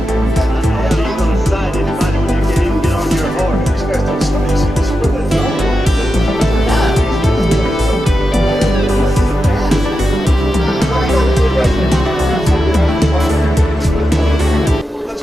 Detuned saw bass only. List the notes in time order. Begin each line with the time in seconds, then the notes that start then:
0.08 A1
0.36 A1
0.64 A2
0.77 A1
0.91 A1
1.18 A1
1.46 G1
1.74 G1
2.01 G1
2.29 G1
2.56 G1
2.84 G2
2.98 G1
3.11 G1
3.39 G1
3.66 G1
3.94 G1
4.21 G1
4.49 G1
4.76 G1
5.04 G1
5.18 G1
5.31 G1
5.59 G1
5.86 A1
6.14 A1
6.41 A1
6.69 A1
6.96 A1
7.24 A2
7.38 A1
7.51 A1
7.79 A1
8.06 G1
8.34 G1
8.61 G1
8.89 G1
9.16 G1
9.44 G2
9.58 G1
9.71 G1
9.99 G1
10.27 C2
10.54 C2
10.82 C2
11.09 C2
11.37 C2
11.64 G1
11.78 C2
11.92 C2
12.19 C2
12.47 D2
12.74 D2
13.02 D2
13.29 D2
13.57 D2
13.85 D1
13.98 D2
14.12 D2
14.40 D2
14.67 A1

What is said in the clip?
How the hell are you going to side anybody when you can't even get on your horse? These guys don't study. You see the spread that Mario made did, No. he's he's sure that's something you can This is the best. Um, all right, I'm So gonna yesterday, the rib uh, said you had the pilot. That's